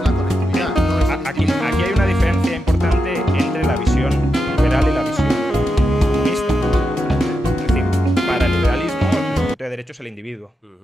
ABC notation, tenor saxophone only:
X:1
M:4/4
L:1/16
Q:"Swing 16ths" 1/4=126
K:Gb
V:1 name="Tenor saxophone"
z6 E4 z2 D B,3 | B,6 z8 z2 | z4 F2 E4- E D3 A,2- | A,12- A,2 z2 |
z4 F2 F2 E2 D4 C2 |]